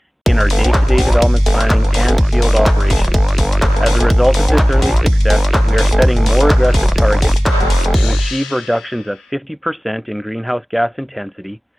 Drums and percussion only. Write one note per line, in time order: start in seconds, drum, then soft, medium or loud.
0.26 kick loud
0.26 closed hi-hat medium
0.26 ride medium
0.40 closed hi-hat soft
0.50 open hi-hat loud
0.64 closed hi-hat medium
0.74 kick loud
0.74 clap loud
0.74 closed hi-hat medium
0.74 ride medium
0.89 closed hi-hat soft
0.98 kick medium
0.98 open hi-hat loud
1.13 closed hi-hat medium
1.22 kick loud
1.22 closed hi-hat medium
1.22 ride medium
1.36 closed hi-hat soft
1.46 open hi-hat loud
1.60 closed hi-hat medium
1.70 kick loud
1.70 clap loud
1.70 closed hi-hat medium
1.70 ride medium
1.84 closed hi-hat soft
1.94 open hi-hat loud
2.08 closed hi-hat medium
2.18 kick loud
2.18 closed hi-hat medium
2.18 ride medium
2.32 closed hi-hat soft
2.42 open hi-hat loud
2.56 closed hi-hat medium
2.66 kick loud
2.66 clap loud
2.66 closed hi-hat medium
2.66 ride medium
2.80 closed hi-hat soft
2.90 kick medium
2.90 open hi-hat loud
3.04 closed hi-hat medium
3.14 kick loud
3.14 closed hi-hat medium
3.14 ride medium
3.28 closed hi-hat soft
3.38 kick medium
3.38 open hi-hat loud
3.52 closed hi-hat medium
3.62 kick loud
3.62 clap loud
3.62 closed hi-hat medium
3.62 ride medium
3.76 closed hi-hat soft
3.86 open hi-hat loud
4.00 closed hi-hat medium
4.10 kick loud
4.10 closed hi-hat medium
4.10 ride medium
4.24 closed hi-hat soft
4.34 open hi-hat loud
4.48 closed hi-hat medium
4.58 kick loud
4.58 clap loud
4.58 closed hi-hat medium
4.58 ride medium
4.73 closed hi-hat soft
4.82 kick medium
4.82 open hi-hat loud
4.97 closed hi-hat medium
5.06 kick loud
5.06 closed hi-hat medium
5.06 ride medium
5.21 closed hi-hat soft
5.30 open hi-hat loud
5.45 closed hi-hat medium
5.54 kick loud
5.54 clap loud
5.54 closed hi-hat medium
5.54 ride medium
5.68 closed hi-hat soft
5.78 open hi-hat loud
5.92 closed hi-hat medium
6.02 kick loud
6.02 closed hi-hat medium
6.02 ride medium
6.17 closed hi-hat soft
6.26 open hi-hat loud
6.40 closed hi-hat soft
6.50 kick loud
6.50 clap loud
6.50 closed hi-hat medium
6.50 ride medium
6.64 closed hi-hat soft
6.74 kick medium
6.74 open hi-hat loud
6.88 closed hi-hat soft
6.98 kick loud
6.98 closed hi-hat medium
6.98 ride medium
7.12 closed hi-hat soft
7.22 kick medium
7.22 open hi-hat loud
7.36 closed hi-hat medium
7.46 kick loud
7.46 clap loud
7.46 closed hi-hat medium
7.46 ride medium
7.60 closed hi-hat soft
7.70 open hi-hat loud
7.84 closed hi-hat soft
7.94 kick loud
7.94 crash medium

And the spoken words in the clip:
in our day-to-day development planning and field operations. As a result of this early success, we are setting more aggressive targets to achieve reductions of 50% in greenhouse gas intensity,